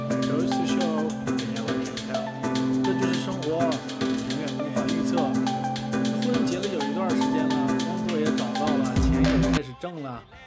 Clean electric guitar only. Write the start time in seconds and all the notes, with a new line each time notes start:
0.10 A2 C4 E4 G4 B4
0.68 A2 C4 E4 G4 B4
1.27 A2 C4 E4 G4 B4
1.68 A2 C4 E4 G4 B4
2.43 A2 C4 E4 G4 B4
3.01 A2 C4 E4 G4 B4
3.60 A2 C4 E4 G4 B4
4.01 A2 C4 E4 G4 B4
4.76 A2 C4 E4 G4 B4
5.34 A2 C4 E4 G4 B4
5.93 A2 C4 E4 G4 B4
6.34 A2 C4 E4 G4 B4
7.09 A2 C4 E4 G4 B4
7.68 A2 C4 E4 G4 B4
8.26 A2 C4 E4 G4 B4
8.67 A2 C4 E4 G4 B4
8.96 C4 E4 G4 B4
9.42 C4 E4 G4 B4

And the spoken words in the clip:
It goes to show you never can tell. 这就是生活，你永远无法预测。这婚结了有一段时间了，工作也找到了，钱也开始挣了。